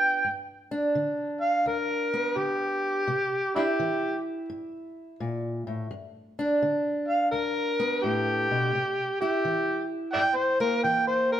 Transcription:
0.00 0.20 D3 medium
0.00 0.23 B3 medium
0.00 0.23 D4 medium
0.00 0.23 F4 medium
0.00 0.45 G5 loud
0.25 0.91 G2 medium
0.71 3.05 D4 medium
0.95 1.61 D3 medium
1.41 1.65 F5 medium
1.66 2.32 D2 medium
1.66 2.38 A#4 medium
2.14 3.05 B3 medium
2.36 3.03 D3 medium
2.36 3.51 G4 medium
3.08 3.74 C3 medium
3.55 3.63 D4 medium
3.55 3.62 E4 medium
3.55 5.89 E4 medium
3.55 4.23 G4 medium
3.79 4.45 E3 medium
4.50 5.15 G2 medium
5.20 5.67 A#2 medium
5.67 5.90 A2 medium
5.91 6.57 G2 medium
6.39 8.71 D4 medium
6.62 7.28 D3 medium
7.09 7.31 F5 medium
7.32 7.98 D2 medium
7.32 8.05 A#4 medium
7.80 8.71 B3 medium
8.03 8.50 A2 medium
8.03 9.16 G4 medium
8.51 8.74 B2 medium
8.75 9.40 C3 medium
9.21 11.40 E4 medium
9.21 9.89 G4 medium
9.45 10.10 E3 medium
10.13 10.80 G2 medium
10.13 10.22 D5 medium
10.13 10.20 E5 medium
10.13 10.37 G5 loud
10.36 10.59 C5 medium
10.60 11.40 A#3 medium
10.60 10.83 A#4 medium
10.84 11.40 E3 medium
10.84 11.07 G5 medium
11.07 11.30 C5 medium
11.32 11.40 A#4 medium

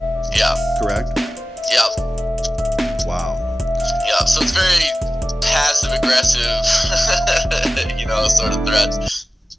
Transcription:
0.00 0.33 E1 loud
0.00 0.72 A4 medium
0.00 0.10 C5 medium
0.00 0.15 D5 medium
0.00 0.35 E5 medium
0.15 0.96 D5 medium
0.35 0.94 E1 loud
0.35 0.62 E5 medium
0.35 closed hi-hat medium
0.56 0.82 F5 medium
0.56 open hi-hat medium
0.76 1.57 E5 medium
0.76 closed hi-hat medium
0.83 closed hi-hat medium
0.89 closed hi-hat medium
0.96 1.16 E1 loud
0.96 1.97 D5 medium
0.96 closed hi-hat medium
1.16 snare loud
1.16 closed hi-hat medium
1.37 3.35 C5 medium
1.37 closed hi-hat medium
1.57 2.17 E5 medium
1.57 closed hi-hat soft
1.64 closed hi-hat medium
1.70 closed hi-hat medium
1.77 3.97 A4 medium
1.77 closed hi-hat medium
1.97 2.56 E1 loud
1.97 2.38 D5 loud
1.97 closed hi-hat medium
2.18 2.58 E5 medium
2.18 closed hi-hat medium
2.38 3.39 D5 medium
2.38 closed hi-hat medium
2.58 2.97 D1 loud
2.58 3.19 E5 medium
2.58 closed hi-hat medium
2.65 closed hi-hat medium
2.72 closed hi-hat medium
2.79 snare loud
2.79 closed hi-hat medium
2.99 3.41 E1 loud
2.99 closed hi-hat medium
3.19 3.59 E5 medium
3.19 closed hi-hat medium
3.39 3.59 B1 medium
3.39 4.20 D5 medium
3.60 3.99 E1 loud
3.60 3.86 E5 medium
3.60 closed hi-hat medium
3.80 4.06 F5 medium
3.80 closed hi-hat medium
4.00 4.81 E5 medium
4.00 closed hi-hat medium
4.20 4.52 E1 loud
4.20 5.21 D5 medium
4.20 closed hi-hat medium
4.41 snare loud
4.41 closed hi-hat medium
4.51 4.60 E2 loud
4.51 closed hi-hat medium
4.61 4.80 E1 loud
4.61 6.59 C5 medium
4.61 closed hi-hat medium
4.81 5.42 E5 medium
4.81 closed hi-hat medium
4.88 closed hi-hat medium
4.95 closed hi-hat soft
5.01 5.21 E1 loud
5.01 7.21 A4 medium
5.01 closed hi-hat medium
5.22 5.61 E1 loud
5.22 5.62 D5 loud
5.22 closed hi-hat medium
5.42 5.82 E5 medium
5.42 closed hi-hat medium
5.62 6.63 D5 medium
5.62 closed hi-hat medium
5.83 6.02 E1 loud
5.83 6.43 E5 medium
5.83 closed hi-hat medium
5.89 closed hi-hat medium
5.96 closed hi-hat medium
6.03 snare loud
6.03 closed hi-hat medium
6.23 6.82 E1 loud
6.23 closed hi-hat medium
6.43 6.84 E5 medium
6.43 closed hi-hat medium
6.64 7.44 D5 medium
6.84 7.42 E1 loud
6.84 7.10 E5 medium
7.04 7.31 F5 medium
7.25 8.05 E5 medium
7.45 7.77 E1 loud
7.45 8.46 D5 medium
7.65 snare loud
7.75 7.85 E2 loud
7.85 8.05 E1 loud
7.85 9.08 C5 medium
8.06 8.25 E1 loud
8.06 8.66 E5 medium
8.26 8.45 E1 loud
8.26 9.08 A4 medium
8.43 9.05 E1 loud
8.43 9.08 G3 medium
8.43 9.08 B3 medium
8.43 8.86 D5 loud
8.47 9.08 D4 medium
8.47 9.08 E4 medium
8.66 9.07 E5 medium
8.87 9.08 D5 medium

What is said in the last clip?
yeah, Correct? yeah, Wow. yeah. So it's very passive aggressive, you know, hmm. sort of threats.